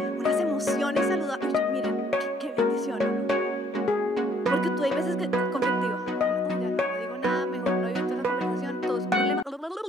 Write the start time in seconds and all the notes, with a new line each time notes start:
Already playing: G#3 A#3 C#4 F#4
0.25 G#3 A#3 C#4 F#4 D#5
0.67 G#3 A#3 C#4 F#4 C#5
0.96 G#3 A#3 C#4 F#4 C#5
1.42 G#3 A#3 C#4 F#4
1.55 D#5
1.84 G#3 A#3 C#4 F#4
2.13 C#5
2.58 G#3 A#3 C#4 F#4 A#4
3.00 G#3 A#3 C#4 F#4 C#5
3.29 G#3 A#3 C#4 F#4 C#5
3.75 G#3 A#3 C#4 F#4
3.88 G#4
4.17 G#3 A#3 C#4 F#4
4.46 F#3 B3 D#4 F#4 B4
4.91 F#3 B3 D#4 F#4 C#5
5.33 F#3 B3 D#4 F#4 B4
5.62 F#3 B3 D#4 F#4 B4
6.07 F#3 B3 D#4 F#4
6.21 D#5
6.50 F#3 B3 D#4 F#4
6.79 C#5
7.24 F#3 B3 D#4 F#4 B4
7.66 F#3 B3 D#4 F#4 C#5
7.95 F#3 B3 D#4 F#4
8.25 B4
8.41 F#3 B3 D#4 F#4
8.82 F#3 B3 D#4 F#4
9.12 G#3 A#3 C#4 F#4 F#5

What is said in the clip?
unas emociones saludables. miren, qué, bendición o no. Porque tú hay veces que conflictiva. Uy, ya no, no digo nada, mejor no evito la conversación, todo es un problema.